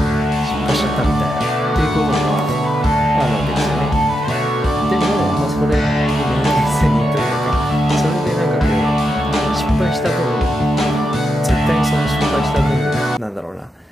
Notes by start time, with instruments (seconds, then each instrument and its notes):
Already playing: fingered electric bass D2, overdriven electric guitar D3 A3, harmonium A3 D4 F#4 F#5
0.00 overdriven electric guitar D4 F#4
0.32 open hi-hat
0.51 fingered electric bass C#2
0.68 lead electric guitar C#5, snare, open hi-hat
1.03 fingered electric bass D2, lead electric guitar D5, kick, open hi-hat
1.40 fingered electric bass B2, overdriven electric guitar D3 A3 D4 F#4, open hi-hat
1.74 lead electric guitar F#5, kick, open hi-hat
1.94 fingered electric bass D2
2.09 lead electric guitar D5, open hi-hat
2.13 snare
2.27 lead electric guitar C#5
2.48 fingered electric bass B2, open hi-hat
2.65 lead electric guitar B4
2.83 fingered electric bass D2, overdriven electric guitar D3 A3 D4, lead electric guitar A4, kick, open hi-hat
2.87 overdriven electric guitar F#4
3.18 lead electric guitar G#4, open hi-hat
3.38 fingered electric bass C#2
3.56 snare, open hi-hat
3.90 fingered electric bass D2, lead electric guitar A4, kick, open hi-hat
4.09 lead electric guitar B4
4.23 lead electric guitar C5
4.27 fingered electric bass B2, overdriven electric guitar D3 A3 D4, lead electric guitar C#5, open hi-hat
4.32 overdriven electric guitar F#4
4.64 lead electric guitar D5, kick, open hi-hat
4.82 fingered electric bass D2
5.00 snare, open hi-hat
5.19 fingered electric bass F#2
5.36 fingered electric bass E2, open hi-hat
5.55 fingered electric bass D2
5.72 fingered electric bass D2, overdriven electric guitar D3 A3 D4 F#4, kick, crash
6.08 open hi-hat
6.27 fingered electric bass C#2
6.44 lead electric guitar A4, snare, open hi-hat
6.62 lead electric guitar B4
6.81 fingered electric bass D2, kick, open hi-hat
6.98 lead electric guitar C#5
7.17 fingered electric bass B2, overdriven electric guitar D3 A3 D4 F#4, open hi-hat
7.32 lead electric guitar D5
7.53 kick, open hi-hat
7.71 fingered electric bass D2, lead electric guitar E5
7.89 snare, open hi-hat
8.26 fingered electric bass B2, open hi-hat
8.60 fingered electric bass D2, overdriven electric guitar D3 A3 D4 F#4, lead electric guitar E5, kick, open hi-hat
8.84 lead electric guitar D5
8.98 open hi-hat
9.07 lead electric guitar C#5
9.16 fingered electric bass C#2
9.32 lead electric guitar D5, snare, open hi-hat
9.56 lead electric guitar E5
9.69 fingered electric bass D2, kick, open hi-hat
9.82 lead electric guitar F#5
10.05 fingered electric bass B2, overdriven electric guitar D3 A3 D4 F#4, open hi-hat
10.41 kick, open hi-hat
10.60 fingered electric bass D2
10.77 lead electric guitar E5, snare, open hi-hat
10.95 lead electric guitar D5
11.13 fingered electric bass B2, lead electric guitar F#5, open hi-hat
11.48 fingered electric bass D2, overdriven electric guitar D3 A3 D4 F#4, lead electric guitar E5, kick, open hi-hat
11.66 lead electric guitar D5
11.85 lead electric guitar E5, open hi-hat
12.05 fingered electric bass C#2
12.21 lead electric guitar D5, snare, open hi-hat
12.40 lead electric guitar E5
12.56 fingered electric bass D2, lead electric guitar F#5, kick, open hi-hat
12.92 fingered electric bass B2, overdriven electric guitar D3 A3, open hi-hat
12.97 overdriven electric guitar D4 F#4